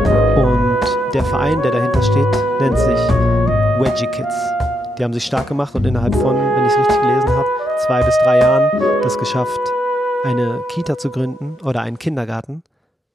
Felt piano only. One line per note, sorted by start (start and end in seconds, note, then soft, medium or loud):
0.00 2.64 G#3 medium
0.00 2.66 D#4 medium
0.00 0.25 C#5 medium
0.07 2.68 F#4 medium
0.07 2.70 G#4 medium
0.14 2.71 B4 medium
2.66 5.68 A#2 medium
2.66 5.70 A#3 medium
2.73 5.71 F4 medium
2.73 5.73 G#4 medium
2.80 5.75 C#5 medium
6.07 8.71 G#3 medium
6.07 8.73 D#4 medium
6.14 8.75 F#4 medium
6.14 8.77 G#4 medium
6.20 8.78 B4 medium
8.72 11.75 G#3 medium
8.72 11.77 D#4 medium
8.79 11.79 F#4 medium
8.79 11.80 G#4 medium
8.87 11.82 B4 medium